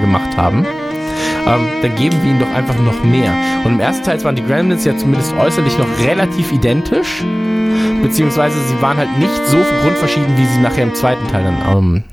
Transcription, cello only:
0.00 0.62 C4 medium
0.63 0.72 D4 medium
0.70 0.80 D#4 medium
0.78 0.92 D4 medium
0.90 1.98 D#4 medium
1.96 2.78 C4 medium
2.76 3.05 A#3 medium
3.03 3.82 C4 medium
3.82 4.10 C4 medium
4.09 5.15 A3 medium
5.14 6.67 A#3 medium
7.20 8.23 A3 medium
8.21 8.99 A#3 medium
8.98 9.25 C4 medium
9.23 10.27 D4 medium
10.25 10.77 C4 medium
10.76 11.30 A#3 medium
11.28 11.74 C4 medium

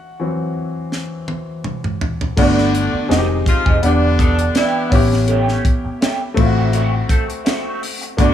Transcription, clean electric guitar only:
2.37 2.71 B3 medium
2.37 2.72 D4 medium
2.37 2.72 F#4 medium
2.93 muted clean electric guitar stroke soft
3.10 3.26 C4 medium
3.10 3.27 D#4 medium
3.10 3.27 G#4 medium
3.46 muted clean electric guitar stroke soft
3.66 3.78 C4 medium
3.66 3.77 D#4 medium
3.66 3.77 G#4 medium
3.84 muted clean electric guitar stroke soft
4.03 muted clean electric guitar stroke soft
4.19 4.36 B3 medium
4.19 4.36 D4 medium
4.19 4.37 A4 medium
4.40 muted clean electric guitar stroke soft
4.55 4.89 B3 medium
4.55 4.89 D4 medium
4.55 4.90 G4 medium
4.93 muted clean electric guitar stroke soft
5.12 muted clean electric guitar stroke soft
5.28 5.62 A3 medium
5.28 5.62 C#4 medium
5.28 5.63 G4 medium
5.85 muted clean electric guitar stroke soft
6.01 6.17 A3 medium
6.01 6.18 C#4 medium
6.01 6.18 G4 medium
6.37 muted clean electric guitar stroke soft
6.56 6.68 A3 soft
6.56 6.68 C4 medium
6.56 6.67 F#4 medium
6.73 6.90 A3 medium
6.73 6.90 C4 medium
6.73 6.90 F#4 medium
6.93 muted clean electric guitar stroke soft
7.09 7.22 A3 medium
7.09 7.23 C4 medium
7.09 7.23 A4 medium
7.28 muted clean electric guitar stroke soft
7.45 7.79 A3 medium
7.45 7.79 C4 medium
7.45 7.80 F#4 medium
7.81 muted clean electric guitar stroke soft
8.01 muted clean electric guitar stroke medium
8.17 8.33 B3 medium
8.17 8.33 D4 medium
8.17 8.33 F#4 medium

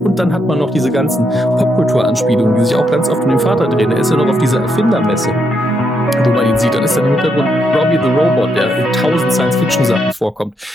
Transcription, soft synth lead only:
0.00 0.24 F#4 medium
1.08 2.22 D#5 loud
2.20 2.47 B4 medium
2.48 3.33 B4 medium
3.31 3.60 A#4 medium
3.59 3.88 G#4 medium
3.86 4.69 F#4 medium
6.08 6.93 C#5 loud
6.91 7.21 B4 medium
7.19 7.41 C#5 medium
7.40 7.48 E5 medium
7.47 8.02 D#5 loud
8.02 8.53 D#5 loud
8.58 8.87 C#5 medium
8.85 9.12 B4 medium
9.13 9.70 B4 medium
9.69 9.98 C#5 loud
9.96 10.13 D#5 loud

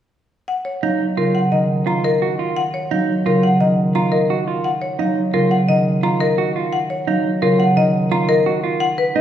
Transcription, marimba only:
0.48 0.71 F#5 medium
0.65 0.88 C#5 soft
0.83 1.05 F5 soft
1.18 1.40 A#4 soft
1.35 1.57 F#5 medium
1.52 1.75 D#5 medium
1.87 2.10 A#5 medium
2.04 2.27 A#4 medium
2.57 2.79 F#5 medium
2.74 2.96 C#5 soft
2.91 3.14 F5 soft
3.26 3.48 A#4 soft
3.43 3.66 F#5 medium
3.61 3.83 D#5 medium
3.95 4.18 A#5 soft
4.12 4.35 A#4 medium
4.64 4.87 F#5 medium
4.82 5.04 C#5 soft
4.99 5.22 F5 soft
5.34 5.56 A#4 soft
5.51 5.74 F#5 soft
5.69 5.91 D#5 medium
6.03 6.26 A#5 medium
6.20 6.43 A#4 medium
6.73 6.95 F#5 medium
6.90 7.12 C#5 soft
7.08 7.30 F5 medium
7.42 7.64 A#4 medium
7.60 7.82 F#5 soft
7.77 7.99 D#5 medium
8.12 8.34 A#5 medium
8.29 8.51 A#4 medium
8.80 9.03 F#5 medium
8.98 9.20 B4 medium
9.16 9.20 D#5 medium

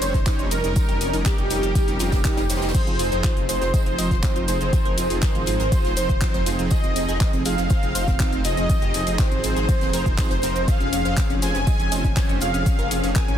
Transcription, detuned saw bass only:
0.02 0.12 F1 loud
0.14 0.24 F1 loud
0.39 0.49 F1 medium
0.51 0.61 F1 loud
0.64 0.74 F1 medium
0.89 0.98 F1 medium
1.01 1.11 F1 loud
1.13 1.23 F1 loud
1.38 1.48 F1 medium
1.50 1.60 F1 loud
1.63 1.73 F1 medium
1.88 1.98 F1 medium
2.00 2.10 F1 loud
2.13 2.22 F1 medium
2.37 2.47 F1 medium
2.50 2.60 F1 loud
2.62 2.72 F1 loud
2.87 2.97 F1 medium
2.99 3.09 F1 loud
3.12 3.22 F1 medium
3.37 3.46 F1 medium
3.49 3.59 F1 loud
3.61 3.71 F1 medium
3.86 3.96 F1 medium
3.98 4.08 F1 loud
4.11 4.21 F1 medium
4.36 4.46 F1 medium
4.48 4.58 F1 loud
4.61 4.70 F1 medium
4.85 4.95 F1 medium
4.98 5.08 F1 loud
5.10 5.20 F1 loud
5.35 5.45 G#1 medium
5.47 5.57 G#1 loud
5.60 5.70 G#1 medium
5.84 5.94 D#1 medium
5.97 6.07 F1 loud
6.09 6.19 F1 medium
6.34 6.44 F1 medium
6.46 6.56 F1 loud
6.59 6.69 F1 medium
6.84 6.93 F1 medium
6.96 7.06 F1 loud
7.08 7.18 F1 medium
7.33 7.43 F1 medium
7.45 7.56 F1 loud
7.58 7.68 F1 medium
7.83 7.93 F1 medium
7.95 8.05 F1 loud
8.08 8.17 F1 loud
8.32 8.42 F1 medium
8.45 8.55 F1 loud
8.57 8.67 F1 medium
8.82 8.92 F1 medium
8.94 9.04 F1 loud
9.07 9.17 F1 medium
9.32 9.41 G#1 medium
9.44 9.54 G#1 loud
9.56 9.66 G#1 medium
9.81 9.91 D#1 medium
9.93 10.03 F1 loud
10.06 10.16 F1 medium
10.31 10.41 F1 medium
10.43 10.53 F1 loud
10.55 10.65 F1 medium
10.80 10.90 F1 medium
10.92 11.03 F1 loud
11.05 11.15 F1 loud
11.30 11.40 F1 medium
11.42 11.52 F1 loud
11.55 11.65 F1 medium
11.79 11.89 F1 medium
11.92 12.02 F1 loud
12.04 12.14 F1 medium
12.29 12.39 F1 medium
12.41 12.51 F1 loud
12.54 12.64 F1 medium
12.79 12.89 F1 medium
12.91 13.01 F1 loud
13.03 13.13 F1 medium
13.28 13.38 G#1 medium

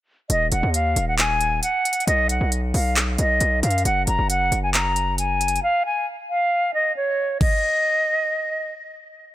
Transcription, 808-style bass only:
0.30 0.51 D#1 loud
0.52 0.63 D#1 loud
0.63 0.95 D#2 loud
0.96 1.60 D#1 loud
2.07 2.39 B1 loud
2.41 2.73 B1 loud
2.74 3.17 B1 loud
3.19 3.40 B1 loud
3.41 3.62 B1 loud
3.63 3.84 F#2 loud
3.85 4.07 F#1 loud
4.07 4.18 F#1 loud
4.19 4.51 F#1 loud
4.52 5.59 F#1 loud

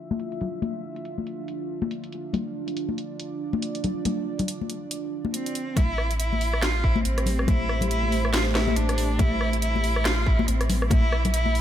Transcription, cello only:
5.34 5.78 C4 medium
5.77 6.19 E4 loud
6.20 6.64 E4 loud
6.63 6.85 F4 loud
6.84 7.05 E4 loud
7.05 7.49 C4 loud
7.48 7.90 E4 loud
7.91 8.31 E4 loud
8.34 8.43 F4 loud
8.55 8.78 E4 loud
8.76 9.21 D4 loud
9.19 9.61 E4 loud
9.62 10.07 E4 loud
10.05 10.28 F4 loud
10.27 10.50 E4 medium
10.48 10.90 C4 medium
10.91 11.31 E4 loud
11.34 11.61 E4 loud

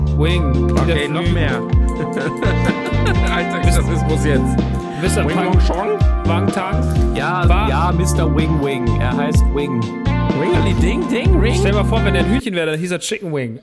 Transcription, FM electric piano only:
0.53 1.22 D3 medium
0.53 1.22 A3 medium
0.53 1.22 C4 medium
0.53 1.23 F4 medium
1.48 3.09 F3 medium
1.48 3.10 A#3 medium
1.48 3.10 C4 medium
1.48 3.11 A4 loud
3.14 4.28 F3 medium
3.14 4.29 A#3 medium
3.14 4.30 C4 medium
3.14 4.30 G4 medium
4.34 4.63 F3 medium
4.34 4.63 A#3 medium
4.34 4.63 C4 medium
4.34 4.63 G4 loud
5.29 5.58 F3 loud
5.29 5.58 D4 medium
5.29 5.58 D#4 medium
5.29 5.59 G4 loud
6.95 8.09 D3 medium
6.95 8.10 A3 medium
6.95 8.10 C4 medium
6.95 8.11 F4 medium
8.15 8.84 D3 medium
8.15 8.84 A3 medium
8.15 8.84 C4 medium
8.15 8.85 F4 medium
9.10 10.71 F3 medium
9.10 10.72 A#3 medium
9.10 10.72 C4 medium
9.10 10.73 A4 loud
10.76 11.91 F3 medium
10.76 11.91 A#3 medium
10.76 11.92 C4 medium
10.76 11.92 G4 medium
11.96 12.25 F3 medium
11.96 12.25 A#3 medium
11.96 12.25 C4 medium
11.96 12.26 G4 medium

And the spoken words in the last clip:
Wing. Okay, noch mehr. Alltagsrassismus jetzt. Mr. Wing Pang- Wong Chong? Wang Tang. Ja, War- ja, Mr. Wing Wing. Er heißt Wing. Ringeli Ding Ding Ring? Stell dir mal vor, wenn der ein Hühnchen wäre, dann hieß er Chicken Wing.